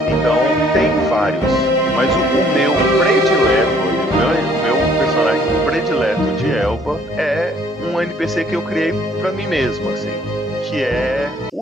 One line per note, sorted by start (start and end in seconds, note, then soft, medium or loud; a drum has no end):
0.00 1.38 D#3 medium
0.00 1.37 A#3 medium
0.00 1.38 G4 medium
0.00 1.37 D#5 medium
0.00 1.38 D#5 medium
0.08 0.17 D#2 medium
0.08 0.29 A#3 medium
0.08 0.95 D#4 loud
0.08 taiko medium
0.53 0.61 D#2 medium
0.53 0.62 D#4 medium
0.74 0.83 D#2 medium
0.74 0.96 A#3 medium
0.74 taiko medium
0.97 1.05 D#2 medium
0.97 1.19 A#3 medium
0.97 1.07 G4 medium
1.20 1.28 D#2 medium
1.20 1.29 D#4 medium
1.42 1.51 C2 medium
1.42 3.94 E3 medium
1.42 4.99 G3 medium
1.42 2.72 C4 loud
1.42 1.62 C4 medium
1.42 3.94 G4 medium
1.42 3.94 C5 medium
1.42 4.07 E5 medium
1.42 4.08 G5 medium
1.42 taiko medium
1.86 1.95 C2 medium
1.86 1.94 E4 medium
2.08 2.17 C2 medium
2.08 2.29 C4 medium
2.08 taiko medium
2.31 2.40 C2 medium
2.31 2.39 G4 medium
2.54 2.62 C2 medium
2.54 2.62 E4 medium
2.76 2.85 C2 medium
2.76 2.98 C4 medium
2.76 3.66 G4 loud
2.76 taiko medium
3.22 3.30 C2 medium
3.22 3.30 E4 medium
3.43 3.52 C2 medium
3.43 3.65 C4 medium
3.43 taiko medium
3.66 3.75 C2 medium
3.66 4.11 C4 loud
3.66 3.75 G4 medium
3.89 3.97 C2 medium
3.89 3.97 E4 medium
4.10 4.20 D#2 medium
4.10 6.60 D#3 medium
4.10 4.76 D#3 medium
4.10 4.57 A#3 medium
4.10 4.33 D#4 medium
4.10 6.60 G4 medium
4.10 6.60 A#4 medium
4.10 6.62 D#5 medium
4.10 6.62 F5 medium
4.10 taiko medium
4.57 4.65 D#2 soft
4.57 5.49 D#4 medium
4.57 4.66 F4 medium
4.80 4.88 D#2 medium
4.80 5.01 D#4 medium
4.80 taiko medium
5.03 5.11 D#2 medium
5.03 6.64 F3 medium
5.03 5.11 G4 medium
5.26 5.34 D#2 soft
5.26 5.34 F4 soft
5.48 5.57 D#2 medium
5.48 6.39 A#3 medium
5.48 5.70 D#4 medium
5.48 taiko medium
5.95 6.03 D#2 soft
5.95 6.03 F4 soft
6.17 6.25 D#2 medium
6.17 6.39 D#4 soft
6.17 taiko high medium
6.40 6.49 D#2 soft
6.40 6.49 G4 soft
6.40 taiko mid medium
6.63 6.71 D#2 soft
6.63 6.71 F4 soft
6.63 taiko low medium
6.85 6.94 G#1 soft
6.85 6.94 G#2 soft
6.85 10.88 G#3 soft
6.85 10.88 C4 soft
6.85 7.08 G#4 soft
6.85 7.07 C5 soft
6.85 7.07 D#5 soft
6.85 taiko soft
7.08 7.17 G#1 soft
7.08 7.17 G#2 soft
7.08 7.31 G#4 soft
7.08 7.29 C5 soft
7.08 7.30 D#5 soft
7.30 7.39 G#1 soft
7.30 7.40 G#2 soft
7.30 7.53 G#4 soft
7.30 7.52 C5 soft
7.30 7.52 D#5 soft
7.53 7.63 G#1 soft
7.53 7.62 G#2 soft
7.53 7.76 G#4 soft
7.53 7.75 C5 soft
7.53 7.75 D#5 soft
7.76 7.84 G#1 soft
7.76 7.85 G#2 soft
7.76 7.99 G#4 soft
7.76 7.97 C5 soft
7.76 7.98 D#5 soft
7.98 8.07 G#1 soft
7.98 8.07 G#2 soft
7.98 8.22 G#4 soft
7.98 8.20 C5 soft
7.98 8.21 D#5 soft
8.21 8.31 G#1 soft
8.21 8.30 G#2 soft
8.21 8.44 G#4 soft
8.21 8.44 C5 soft
8.21 8.43 D#5 soft
8.45 8.53 G#1 soft
8.45 8.53 G#2 soft
8.45 8.66 G#4 soft
8.45 8.66 C5 soft
8.45 8.66 D#5 soft
8.67 8.75 G#1 soft
8.67 8.75 G#2 soft
8.67 8.88 G#4 soft
8.67 8.89 C5 soft
8.67 8.88 D#5 soft
8.89 8.98 G#1 soft
8.89 8.98 G#2 soft
8.89 9.11 G#4 soft
8.89 9.12 C5 soft
8.89 9.11 D#5 soft
9.12 9.20 G#1 soft
9.12 9.20 G#2 medium
9.12 9.33 G#4 soft
9.12 9.34 C5 soft
9.12 9.33 D#5 soft
9.34 9.42 G#1 soft
9.34 9.42 G#2 soft
9.34 9.56 G#4 soft
9.34 9.55 C5 soft
9.34 9.56 D#5 soft
9.55 9.65 G#1 soft
9.55 9.65 G#2 medium
9.55 9.78 G#4 soft
9.55 9.78 C5 soft
9.55 9.78 D#5 soft
9.55 taiko soft
9.79 9.87 G#1 soft
9.79 9.88 G#2 soft
9.79 10.00 G#4 soft
9.79 10.01 C5 soft
9.79 10.01 D#5 soft
10.01 10.09 G#1 soft
10.01 10.09 G#2 soft
10.01 10.23 G#4 soft
10.01 10.24 C5 soft
10.01 10.22 D#5 soft
10.23 10.32 G#1 soft
10.23 10.32 G#2 soft
10.23 10.45 G#4 soft
10.23 10.46 C5 soft
10.23 10.45 D#5 soft
10.23 taiko soft
10.46 10.55 G#1 soft
10.46 10.55 G#2 soft
10.46 10.68 G#4 soft
10.46 10.69 C5 soft
10.46 10.68 D#5 soft
10.69 10.77 G#1 soft
10.69 10.77 G#2 soft
10.69 10.91 G#4 soft
10.69 10.92 C5 soft
10.69 10.90 D#5 soft
10.91 11.00 B1 soft
10.91 10.99 B2 soft
10.91 11.50 A3 soft
10.91 11.50 D#4 soft
10.91 11.14 A4 soft
10.91 11.15 B4 soft
10.91 11.13 D#5 soft
10.91 taiko medium
11.14 11.23 B1 soft
11.14 11.23 B2 soft
11.14 11.37 A4 soft
11.14 11.38 B4 soft
11.14 11.36 D#5 soft
11.37 11.46 B1 soft
11.37 11.46 B2 soft
11.37 11.50 A4 soft
11.37 11.50 B4 soft
11.37 11.50 D#5 soft